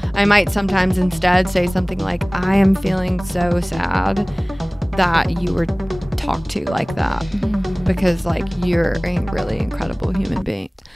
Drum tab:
CC |----------------|----------------|----------------|----------------|
HH |xxoxxxoxxxoxxxox|xxoxxxoxxxoxxxox|xxoxxxoxxxoxxxox|xxoxxxoxxxoxxxox|
T2 |------oo------o-|------oo------o-|------oo------o-|----o-oo------oo|
BD |o---o---o---o---|o---o---o---o---|o---o---o---o---|o---o---o-------|

CC |x---------------|----------------|
HH |xxoxxxoxxxoxxxox|xxoxxxoxxxoxxxox|
T2 |------oo------o-|------oo------o-|
BD |o---o---o---o---|o---o---o---o---|